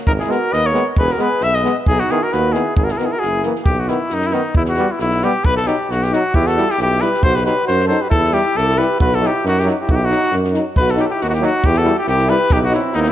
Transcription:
0.06 G#1 D#4 A#4, kick
0.20 E4 G#4, snare
0.27 G#3 B3 F#4 A#4, snare
0.52 D#2 B4 D#5, snare
0.65 A#4 C#5
0.73 G#3 B3, snare
0.97 E1 G#4 B4, kick
1.08 F#4, snare
1.12 A#4
1.18 G#3 B3 G#4 B4, snare
1.41 B1 B4 E5, snare
1.55 B4 D#5
1.64 G#3 B3, snare
1.86 B1 D#4 G#4, kick
1.99 D#4 F#4, snare
2.09 D#3 B3 E4 G#4, snare
2.22 F#4 A#4
2.32 D#2 F#4 B4, snare
2.53 D#3 B3 E4 G#4, snare
2.76 G#1 D#4 G#4, kick
2.84 F#4 A#4
2.89 E4 G#4, snare
2.98 D#3 B3 F#4 A#4, snare
3.05 E4 G#4
3.12 F#4 A#4
3.19 F#1 G#4, snare
3.27 E4
3.43 E3 A#3, snare
3.56 snare
3.65 B1 G4, kick
3.79 F#4
3.88 D#3 B3 E4, snare
4.10 F#2 D#4, snare
4.21 snare
4.26 E4
4.31 D#3 B3 D#4, snare
4.55 E2 E4, kick
4.65 F#4, snare
4.75 G3 B3, snare
4.92 E4
4.99 B1 E4, snare
5.11 snare
5.22 G3 B3 G4, snare
5.45 B1 B4, kick
5.57 A4, snare
5.66 F#3 D#4 G4, snare
5.90 B1 F#4, snare
6.03 G4, snare
6.12 F#3 D#4 F#4, snare
6.34 E2 E4 G4, kick
6.47 F#4 A4, snare
6.57 G3 E4, snare
6.69 E4 G4, snare
6.78 B1 E4 G4, snare
7.00 G3 E4 G4 B4, snare
7.14 snare
7.22 B1 F#4 C5, kick
7.35 G4 B4, snare
7.44 F#3 D#4 G4 B4, snare
7.64 F#4 C5, snare
7.69 F#2
7.80 snare
7.86 F#3 A4 C5
7.90 D#4, snare
8.02 G4 B4
8.09 E2 E4 A4, kick
8.25 snare
8.31 G3 E4 G4
8.35 snare
8.56 C2 E4 A4, snare
8.69 snare
8.76 G3 E4 B4, snare
8.81 G4
8.99 B1 F#4 B4, kick
9.12 F#4 A4, snare
9.20 F#3 D#4, snare
9.25 E4 G4
9.45 F#2 D#4 F#4, snare
9.59 E4 G4, snare
9.64 F#3 D#4, snare
9.81 E4 G4
9.89 B1 D#4 F#4, kick
9.95 E4 G4
10.04 D#4 F#4
10.10 F#3 D#4, snare
10.22 snare
10.32 F#2, snare
10.44 snare
10.53 F#3 D#4, snare
10.76 B1 B4, kick
10.81 F#4
10.88 F#4 A4, snare
10.96 F#3 D#4 G4, snare
11.03 E4 F#4 A4
11.10 E4 G4
11.21 D#2 C4 D#4 F#4, snare
11.28 D#4 F#4
11.32 G4, snare
11.37 F#3 E4
11.42 D#4 F#4, snare
11.64 E2 E4 G4, kick
11.74 A4, snare
11.80 F#4
11.84 G3 E4, snare
11.99 E4 G4
12.07 C2 G4, snare
12.11 E4
12.19 snare
12.28 G3 E4 B4, snare
12.32 G4
12.50 B1 D#4 G4, kick
12.60 E4 F#4 G4
12.65 D#4
12.71 F#3 E4, snare
12.76 C4
12.93 D#2 B3 D#4, snare
12.97 C4 D#4 E4
13.02 B3 E4, snare
13.08 C4

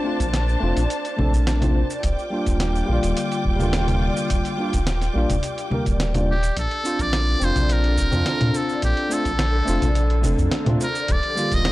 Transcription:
Already playing: D4 A4 C5 D5 A5
0.04 A3 C4 D4 F4
0.20 A#1 A#4, kick, closed hi-hat, cabasa
0.34 snare, closed hi-hat, cabasa
0.49 cabasa
0.60 F1 A3 C4 D4 F4 C5
0.77 A#1 D5, closed hi-hat, cabasa
0.90 A4, closed hi-hat, cabasa
1.05 closed hi-hat, cabasa
1.17 A#1 A3 C4 D4 A4, low conga
1.33 A#4, kick, cabasa
1.47 snare, closed hi-hat, cabasa
1.60 A3 C4 D4 F4, closed hi-hat, low conga, cabasa
1.75 C5
1.90 D5, cabasa
2.03 D#1 F4 G4 G5 D6, kick, closed hi-hat, cabasa
2.19 cabasa
2.30 G3 A#3 D4 F4
2.46 D#1 A#4, kick, closed hi-hat, cabasa
2.60 snare, closed hi-hat, cabasa
2.75 cabasa
2.85 A#1 G3 A#3 D5
2.90 D3 F4
3.03 D#1 D#5, closed hi-hat, cabasa
3.16 G4, closed hi-hat, cabasa
3.32 closed hi-hat, cabasa
3.45 D#1, kick
3.56 G3 A#3 A#4, low conga
3.60 D3 F4, cabasa
3.73 snare, closed hi-hat, cabasa
3.88 closed hi-hat, low conga, cabasa
4.02 D5
4.16 D#5, cabasa
4.30 D#1 G4, kick, closed hi-hat, cabasa
4.45 closed hi-hat, cabasa
4.57 G3 A#3 D4 F4
4.73 D#1 A#4, kick, closed hi-hat, cabasa
4.87 snare, closed hi-hat, cabasa
5.02 snare, closed hi-hat, cabasa
5.14 A#1 G3 A#3 D4 F4 D5
5.29 D#1 D#5, kick, closed hi-hat, low conga, cabasa
5.43 G4, closed hi-hat, cabasa
5.58 closed hi-hat, cabasa
5.70 D3 G3 A#3 A#4, low conga
5.86 D#1 D5, kick, closed hi-hat, cabasa
6.00 G5, snare, closed hi-hat, cabasa
6.13 G3 A#3 D4 F4 D5, closed hi-hat, low conga, cabasa
6.28 G4
6.43 closed hi-hat, cabasa
6.56 A#1 D3 A4, kick, closed hi-hat, cabasa
6.71 closed hi-hat
6.84 C4 D4 F4, cabasa
6.99 A#1 A#4 D5, kick, closed hi-hat, cabasa
7.13 snare, closed hi-hat, cabasa
7.40 F1 C4 D4 C5, cabasa
7.44 F4 C5
7.56 A#1 D5, closed hi-hat, low conga, cabasa
7.69 A4 A#4, closed hi-hat, cabasa
7.84 closed hi-hat
7.98 F1, kick, cabasa
8.11 F2 C4 D4 A#4, low conga, cabasa
8.16 F4
8.26 snare, closed hi-hat, cabasa
8.41 A#2, closed hi-hat, low conga
8.54 A4 C5, cabasa
8.69 D5, cabasa
8.82 A#1 G4 A4, kick, closed hi-hat, cabasa
8.97 closed hi-hat
9.09 A3 C4 D4 F4 A4, cabasa
9.25 A#1, kick, closed hi-hat, cabasa
9.39 snare, closed hi-hat, cabasa
9.65 F1 A3 C4 D4 F4 C5, cabasa
9.82 A#1 D5, closed hi-hat, low conga, cabasa
9.95 A4, closed hi-hat, cabasa
10.10 closed hi-hat
10.22 F1 A3 C4 D4 A4, low conga, cabasa
10.39 F2 A#4, kick, cabasa
10.51 snare, closed hi-hat, cabasa
10.65 A#2 A3 C4 D4 F4, closed hi-hat, low conga
10.81 A#4 C5, cabasa
10.95 D5, cabasa
11.08 D#1 F3 F4 G4 D5, kick, closed hi-hat, cabasa
11.23 closed hi-hat
11.35 D3 G3 A#3 F4, cabasa
11.52 D#1 A#4 D#5, kick, closed hi-hat, cabasa
11.65 snare, closed hi-hat, cabasa

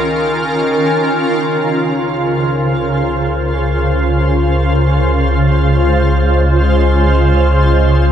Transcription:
Already playing: C#2 C#3 D#3 C#4 F4 A#4
0.94 C#2 C#3
1.52 C5
4.66 G#3

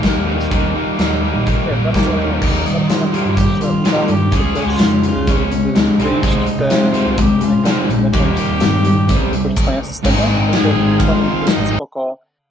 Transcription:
0.02 D#3 G3 A#3 D#4, kick, snare, closed hi-hat
0.07 G4
0.15 D#2
0.25 D#3 G3 A#3 D#4 G4
0.30 A#3
0.50 D#2 D#3 G3 A#3 D#4 G4, kick, closed hi-hat
0.74 D#3 G3 A#3 D#4
0.98 D#2 D#3 G3 A#3 D#4 G4, snare, closed hi-hat
1.21 D#3 G3 A#3 D#4 G4
1.34 A#1
1.46 D#3 G3 A#3 D#4 G4, kick, closed hi-hat
1.70 A#1 D#3 G3 A#3 D#4
1.93 D#3 G3 A#3 D#4, kick, snare, closed hi-hat
2.07 D#2
2.17 D#3 G3 A#3 C#4 D#4 G4
2.40 D#2 D#3 G3 A#3 D#4 G4, kick, crash
2.65 D#3 G3, closed hi-hat
2.78 D#3
2.88 D#3 G3 A#3 D#4 F4 G4, snare, closed hi-hat
3.12 D#3 G3 A#3 D#4 G4, closed hi-hat
3.25 G2
3.35 D#3 G3 A#3 D#4 G4, kick, closed hi-hat
3.40 G4
3.60 D#3 G3 D#4 F4 G4, closed hi-hat
3.65 A#3
3.73 D#3
3.84 D#3 G3 A#3, snare, closed hi-hat
3.88 D#4 G4
4.08 G2 D#3 G3 G4, closed hi-hat
4.31 C#2 C#3 F3 G#3 C#4 F4, kick, closed hi-hat
4.36 G#4
4.55 C#3 G#3 C#4, closed hi-hat
4.60 F4
4.66 C#2
4.77 F2 C#3 F3 G#3, snare, closed hi-hat
4.81 C#4 F4
5.03 C#3 G#3 C#4 F4, closed hi-hat
5.08 G#3 F4
5.15 C#2
5.27 C#3 F3 G#3 C#4 F4, kick, closed hi-hat
5.31 C#4
5.51 C#3 G#3 C#4 F4, closed hi-hat
5.56 G#3
5.75 C#2 C#3 F3 G#3 C#4 F4, snare, closed hi-hat
5.98 C2 C3 D#3 G#3 C4 G#4, closed hi-hat
6.03 C4
6.23 C2 C3 G#3 C4, kick, closed hi-hat
6.28 D#4
6.46 C3 G#3, closed hi-hat
6.59 C3
6.70 C3 G#3 C4 F4, snare, closed hi-hat
6.74 G#4
6.92 C3 G#3 C4 G#4, closed hi-hat
6.97 G#3
7.06 C2
7.17 C3 D#3 G#3 C4, kick, closed hi-hat
7.21 G4 G#4
7.40 C3 G#3 C4 F4 G#4, closed hi-hat
7.55 C3
7.65 C3 G#3 C4, snare, closed hi-hat
7.89 A#1 C3 G#3, closed hi-hat
8.12 D#2 D#3 G3 A#3 D#4 G4, kick, closed hi-hat
8.37 D#3 G3 A#3, closed hi-hat
8.48 D#2
8.60 G2 D#3 G3 A#3, snare, closed hi-hat
8.64 D#4 G4
8.84 D#3 G3 D#4 G4, closed hi-hat
8.89 A#3
8.97 G2
9.09 C2 C3 G3 C4 E4 G4, kick, closed hi-hat
9.33 C3 G3 C4 E4 G4, closed hi-hat
9.56 kick, crash
10.03 G#1 G#2 D#3 G#3 C4 D#4, kick, crash
10.07 C4 D#4 G#4
10.27 G#2 D#3 G#3 C4 D#4 G#4
10.38 G#1
10.50 G#2 D#3 G#3 C4 D#4 G#4 G#5, snare, ride bell
10.63 G#2
10.74 G#1 C4 D#4 G#4
10.78 G#3
10.97 G#3 C4 D#4 F4 G#4 F5, kick, ride bell
11.22 G#3 C4 D#4 G#4
11.27 G#3
11.47 G#2 D#3 G#3 C4 D#4 D#5, snare, ride bell
11.58 G#1
11.70 D#3 G#3 C4 D#4 G#4
11.74 G#2 G#3

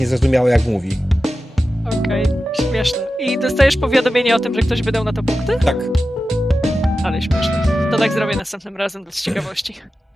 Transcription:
Already playing: F#1
0.22 kick, closed hi-hat
0.55 kick, snare, closed hi-hat
0.78 muted fretless electric bass stroke
0.90 F#1, closed hi-hat
1.11 kick
1.24 snare, closed hi-hat
1.58 A1, kick, closed hi-hat
1.91 G3 B3 D4 F#4 E5, closed hi-hat
2.13 C#5
2.24 kick, closed hi-hat
2.46 D5
2.58 B1 B4, snare, closed hi-hat
2.93 C#5, closed hi-hat
3.26 G3 B3 D4 F#4 D5, closed hi-hat
3.48 F#4, muted fretless electric bass stroke
3.60 C#2, kick, closed hi-hat
3.82 A4
3.94 snare, closed hi-hat
4.15 B4
4.28 G3 B3 D4 F#4, closed hi-hat
4.49 F#4
4.61 A1, kick, closed hi-hat
4.83 closed hi-hat
4.94 closed hi-hat
5.28 B1 E5, snare, closed hi-hat
5.62 G3 B3 D4 F#4 B4, kick, closed hi-hat
5.95 kick, closed hi-hat
6.16 A4, muted fretless electric bass stroke
6.29 A1 B4, closed hi-hat
6.50 C#5, kick
6.63 F1 G3 G#3 A#3 D#4 D#5, snare, closed hi-hat
6.83 G1 G5, kick
6.98 D#1, closed hi-hat
7.29 E1 D3 G3 A3 B3 F#4 E5, kick, crash
7.53 closed hi-hat
7.63 D3 G3 A3 B3 F#4 D5, kick, closed hi-hat
7.98 C#5, snare, closed hi-hat
8.31 G1 D3 G3 A3 B3 D4 B4, closed hi-hat

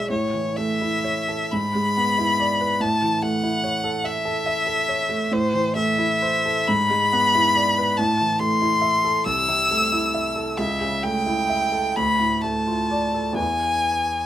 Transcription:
Already playing: G#3 E4 G#4 D5 E5
0.10 A2 C#5
0.34 E3
0.57 A3 E5
0.81 E4
1.04 C#5
1.28 A4
1.52 G#2 B5
1.75 G#3
1.97 B3
2.18 E4
2.40 D5
2.61 B4
2.80 A2 A5
3.02 E3
3.23 A3 F#5
3.43 E4
3.64 C#5
3.84 A4
4.04 E5
4.25 A4
4.46 E5
4.67 A4
4.89 C#5
5.09 A3
5.31 A2 C5
5.54 E3
5.75 A3 E5
5.98 E4
6.22 C5
6.46 A4
6.68 G#2 B5
6.90 G#3
7.13 B3
7.35 E4
7.56 D5
7.78 B4
7.97 A2 A5
8.21 E3
8.39 A3 C6
8.62 E4
8.81 E5
9.04 A4
9.26 C2 E6
9.49 C3
9.71 A3
9.92 E4
10.14 E5
10.36 A4
10.58 C#2 E5
10.81 C#3
11.03 A3 G5
11.26 E4
11.50 E5
11.72 A4
11.96 D2 B5
12.19 A2
12.41 A3 A5
12.67 F4
12.91 D5
13.14 A4
13.33 E2 B3 E4 B4
13.37 G#5

